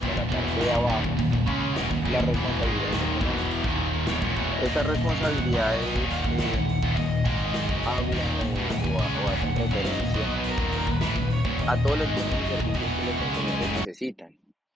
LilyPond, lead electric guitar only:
\new Staff \with { instrumentName = "Lead electric guitar" } { \time 4/4 \key ees \minor \tempo 4 = 104 r1 | r2. des''8. ees''16~ | ees''8. f''16 ges''8. ees''16 aes''8 ges''4. | ees''2 r4 aes''8. ges''16~ |
ges''8. f''16 ees''8 ees''16 ces''16 bes'8 bes'16 ces''8. des''8 | ees''2 ges''4 aes''8. ges''16 | }